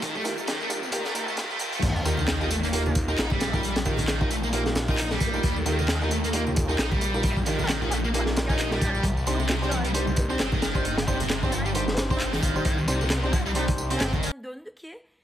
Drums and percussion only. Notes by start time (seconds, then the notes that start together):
0.02 kick, closed hi-hat, tambourine
0.15 kick, tambourine
0.25 closed hi-hat, tambourine
0.38 tambourine
0.47 snare, closed hi-hat, tambourine
0.60 tambourine
0.70 closed hi-hat, tambourine
0.83 tambourine
0.92 closed hi-hat, tambourine
1.05 snare, tambourine
1.15 closed hi-hat, tambourine
1.28 tambourine
1.37 snare, closed hi-hat, tambourine
1.51 tambourine
1.59 closed hi-hat, tambourine
1.72 closed hi-hat, tambourine
1.82 kick, closed hi-hat, crash, tambourine
1.96 tambourine
2.05 closed hi-hat, tambourine
2.17 tambourine, high bongo, high conga
2.28 snare, clap, closed hi-hat, tambourine
2.41 tambourine
2.51 closed hi-hat, tambourine
2.63 closed hi-hat, tambourine
2.73 closed hi-hat, tambourine
2.86 tambourine, high bongo, high conga
2.95 kick, closed hi-hat, tambourine
3.08 tambourine, high bongo
3.18 snare, clap, closed hi-hat, tambourine
3.30 kick, tambourine, high conga, low conga
3.40 snare, closed hi-hat, tambourine
3.53 kick, tambourine, high bongo
3.63 closed hi-hat, tambourine
3.76 snare, closed hi-hat, tambourine
3.85 kick, tambourine
3.97 closed hi-hat, tambourine, high bongo, high conga, low conga
4.08 snare, clap, closed hi-hat, tambourine
4.21 kick, tambourine, low conga
4.31 closed hi-hat, tambourine
4.43 tambourine
4.53 closed hi-hat, tambourine
4.66 snare, tambourine
4.75 snare, closed hi-hat, tambourine
4.88 kick, tambourine, high bongo
4.98 clap, closed hi-hat, tambourine
5.11 snare, tambourine, high bongo
5.20 kick, closed hi-hat, tambourine
5.34 tambourine
5.43 kick, closed hi-hat, tambourine
5.56 tambourine
5.66 closed hi-hat, tambourine
5.79 tambourine, high bongo, high conga
5.88 snare, clap, closed hi-hat, tambourine
6.01 tambourine
6.11 closed hi-hat, tambourine
6.24 closed hi-hat, tambourine
6.33 closed hi-hat, tambourine
6.47 tambourine, high bongo, high conga
6.56 kick, closed hi-hat, tambourine
6.68 tambourine, high bongo
6.79 snare, clap, closed hi-hat, tambourine
6.91 kick, tambourine, high conga, low conga
7.01 closed hi-hat, tambourine
7.14 tambourine, high bongo
7.23 kick, closed hi-hat, tambourine
7.36 kick, tambourine
7.46 closed hi-hat, tambourine
7.59 tambourine, high bongo, high conga, low conga
7.69 snare, clap, closed hi-hat, tambourine
7.82 tambourine, low conga
7.91 closed hi-hat, tambourine
8.05 tambourine
8.14 closed hi-hat, tambourine
8.26 snare, tambourine
8.36 snare, closed hi-hat, tambourine
8.49 kick, tambourine, high bongo
8.58 clap, closed hi-hat, tambourine
8.71 snare, tambourine, high bongo
8.81 kick, closed hi-hat, tambourine
8.95 tambourine
9.03 kick, closed hi-hat, tambourine
9.17 tambourine
9.27 closed hi-hat, tambourine
9.39 tambourine, high bongo, high conga
9.48 snare, clap, closed hi-hat, tambourine
9.62 tambourine
9.71 closed hi-hat, tambourine
9.84 closed hi-hat, tambourine
9.94 closed hi-hat, tambourine
10.07 tambourine, high bongo, high conga
10.16 kick, closed hi-hat, tambourine
10.30 tambourine, high bongo
10.39 snare, clap, closed hi-hat, tambourine
10.52 kick, tambourine, high conga, low conga
10.62 snare, closed hi-hat, tambourine
10.75 kick, tambourine, high bongo
10.85 closed hi-hat, tambourine
10.98 snare, closed hi-hat, tambourine
11.07 kick, tambourine
11.20 closed hi-hat, tambourine, high bongo, high conga, low conga
11.29 snare, clap, closed hi-hat, tambourine
11.43 kick, tambourine, low conga
11.52 closed hi-hat, tambourine
11.66 tambourine
11.75 closed hi-hat, tambourine
11.88 snare, tambourine
11.97 snare, closed hi-hat, tambourine
12.10 kick, tambourine, high bongo
12.20 clap, closed hi-hat, tambourine
12.33 snare, tambourine, high bongo
12.43 kick, closed hi-hat, tambourine
12.56 tambourine
12.65 kick, closed hi-hat, tambourine
12.78 tambourine
12.88 closed hi-hat, tambourine
13.01 tambourine, high bongo, high conga
13.10 snare, clap, closed hi-hat, tambourine
13.23 tambourine
13.33 kick, closed hi-hat, tambourine
13.46 tambourine
13.55 closed hi-hat, tambourine
13.68 kick, closed hi-hat, tambourine, high bongo, high conga
13.78 tambourine
13.90 closed hi-hat, tambourine, high bongo
14.00 snare, clap, closed hi-hat, tambourine
14.13 kick, tambourine, high conga, low conga
14.23 closed hi-hat, tambourine